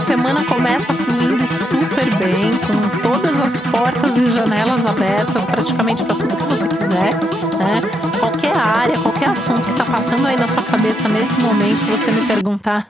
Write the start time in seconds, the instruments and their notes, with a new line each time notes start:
Already playing: synth texture B3
0.07 acid bass G3, digital synth lead E4
0.17 acid bass E3, digital synth lead E4
0.28 acid bass E3, digital synth lead B4
0.38 acid bass G3, digital synth lead E4
0.48 acid bass E3, digital synth lead B4
0.58 acid bass E3, digital synth lead E4
0.68 acid bass G3, digital synth lead E4
0.79 acid bass E3, digital synth lead A4
0.89 acid bass E3, digital synth lead E4
0.99 acid bass G3, digital synth lead E4
1.09 acid bass E3, digital synth lead B4
1.19 acid bass E3, digital synth lead E4
1.30 acid bass G3, digital synth lead A4
1.40 acid bass E3, digital synth lead E4
1.50 acid bass E3, digital synth lead E4
1.60 acid bass G3, digital synth lead B4
1.71 acid bass E3, digital synth lead E4
1.81 acid bass E3, digital synth lead E4
1.91 acid bass G3, digital synth lead C5
2.01 acid bass E3, digital synth lead E4
2.11 acid bass E3, digital synth lead E5
2.22 acid bass G3, digital synth lead E4
2.32 acid bass E3, digital synth lead B4
2.42 acid bass E3, digital synth lead E4
2.52 acid bass G3, digital synth lead E4
2.62 acid bass E3, digital synth lead A4
2.73 acid bass E3, digital synth lead B3
2.83 acid bass G3, digital synth lead B3
2.93 acid bass E3, digital synth lead G4
3.03 acid bass E3, digital synth lead B3
3.13 acid bass G3, digital synth lead B3
3.24 acid bass E3, digital synth lead G4
3.34 acid bass E3, digital synth lead B3
3.44 acid bass G3, digital synth lead B3
3.54 acid bass E3, digital synth lead A4
3.64 acid bass E3, digital synth lead B3
3.75 acid bass G3, digital synth lead B4
3.85 acid bass E3, digital synth lead B3
3.95 acid bass E3, digital synth lead B3
4.05 acid bass G3, digital synth lead G4
4.15 acid bass E3, digital synth lead B3
4.26 acid bass E3, digital synth lead B3
4.36 acid bass G3, digital synth lead A4
4.46 acid bass E3, digital synth lead B3
4.56 acid bass E3, digital synth lead G4
4.66 acid bass G3, digital synth lead B3
4.77 acid bass E3, digital synth lead B3
4.87 acid bass E3, digital synth lead A4
4.97 acid bass G3, digital synth lead B3
5.07 acid bass E3, digital synth lead B3
5.17 acid bass E3, digital synth lead B4
5.28 acid bass E3, digital synth lead B3
5.38 acid bass F#3, digital synth lead G4
5.48 acid bass E3, digital synth lead B3
5.58 acid bass E3, digital synth lead E4
5.68 acid bass E3, digital synth lead B3
5.79 acid bass G3, digital synth lead B3
5.89 synth texture E3 E4, acid bass E3, digital synth lead B4, closed hi-hat, riser
5.99 acid bass G3, digital synth lead E4, closed hi-hat
6.09 acid bass E3, digital synth lead E4, open hi-hat
6.19 acid bass E3, digital synth lead A4, closed hi-hat
6.30 acid bass G3, digital synth lead E4, closed hi-hat
6.40 acid bass E3, digital synth lead E4, closed hi-hat
6.50 acid bass E3, digital synth lead A4, open hi-hat
6.60 acid bass G3, digital synth lead E4, closed hi-hat
6.70 acid bass E3, digital synth lead E4, closed hi-hat
6.81 acid bass E3, digital synth lead B4, closed hi-hat
6.91 acid bass G3, digital synth lead E4, open hi-hat
7.01 acid bass E3, digital synth lead B4, closed hi-hat
7.11 acid bass E3, digital synth lead E4, closed hi-hat
7.21 acid bass G3, digital synth lead E4, closed hi-hat
7.32 acid bass E3, digital synth lead A4, open hi-hat
7.42 acid bass E3, digital synth lead E4
7.52 acid bass G3, digital synth lead E4, closed hi-hat
7.62 acid bass E3, digital synth lead B4, closed hi-hat
7.72 acid bass E3, digital synth lead E4, open hi-hat
7.83 acid bass G3, digital synth lead A4, closed hi-hat
7.93 acid bass E3, digital synth lead E4, closed hi-hat
8.03 acid bass E3, digital synth lead E4, closed hi-hat
8.13 acid bass G3, digital synth lead B4, open hi-hat
8.24 acid bass E3, digital synth lead E4, closed hi-hat
8.34 acid bass E3, digital synth lead E4, closed hi-hat
8.44 acid bass G3, digital synth lead C5, closed hi-hat
8.54 acid bass E3, digital synth lead E4, open hi-hat
8.64 acid bass E3, digital synth lead E5, closed hi-hat
8.75 acid bass G3, digital synth lead E4, closed hi-hat
8.85 acid bass E3, digital synth lead B4, closed hi-hat
8.95 acid bass E3, digital synth lead E4, open hi-hat
9.05 acid bass G3, digital synth lead E4, closed hi-hat
9.15 acid bass E3, digital synth lead A4, closed hi-hat
9.26 acid bass E3, digital synth lead B3, closed hi-hat
9.36 acid bass G3, digital synth lead B3, open hi-hat
9.46 acid bass E3, digital synth lead G4, closed hi-hat
9.56 acid bass E3, digital synth lead B3, closed hi-hat
9.66 acid bass G3, digital synth lead B3, closed hi-hat
9.77 acid bass E3, digital synth lead G4, open hi-hat
9.87 acid bass E3, digital synth lead B3, closed hi-hat
9.97 acid bass G3, digital synth lead B3, closed hi-hat
10.07 acid bass E3, digital synth lead A4, closed hi-hat
10.17 acid bass E3, digital synth lead B3, open hi-hat
10.28 acid bass G3, digital synth lead B4, closed hi-hat
10.38 acid bass E3, digital synth lead B3, closed hi-hat
10.48 acid bass E3, digital synth lead B3, closed hi-hat
10.58 acid bass G3, digital synth lead G4, open hi-hat
10.68 acid bass E3, digital synth lead B3, closed hi-hat
10.79 acid bass E3, digital synth lead B3, closed hi-hat
10.89 acid bass G3, digital synth lead A4, closed hi-hat
10.99 acid bass E3, digital synth lead B3, open hi-hat
11.09 acid bass E3, digital synth lead G4, closed hi-hat
11.19 acid bass G3, digital synth lead B3, closed hi-hat
11.30 acid bass E3, digital synth lead B3, closed hi-hat
11.40 acid bass E3, digital synth lead A4, open hi-hat
11.50 acid bass G3, digital synth lead B3, closed hi-hat
11.60 acid bass E3, digital synth lead B3, closed hi-hat
11.70 acid bass E3, digital synth lead G4, closed hi-hat
11.81 acid bass E3, digital synth lead B3, open hi-hat
11.91 acid bass B3, digital synth lead F#4, closed hi-hat
12.01 digital synth lead B3, acid bass E4, closed hi-hat
12.11 acid bass E3, digital synth lead E4, closed hi-hat
12.21 digital synth lead B3, acid bass E4, open hi-hat
12.32 digital synth lead B3, acid bass B3